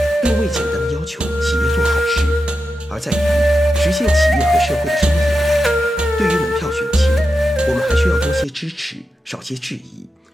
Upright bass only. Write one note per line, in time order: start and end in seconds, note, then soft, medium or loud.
0.24 1.00 D2 medium
1.20 1.95 D2 medium
2.16 2.91 D2 medium
3.11 3.86 D2 medium
4.06 4.82 D2 medium
5.02 5.77 D2 medium
5.97 6.73 D2 medium
6.93 7.69 D2 loud
7.90 8.44 D2 medium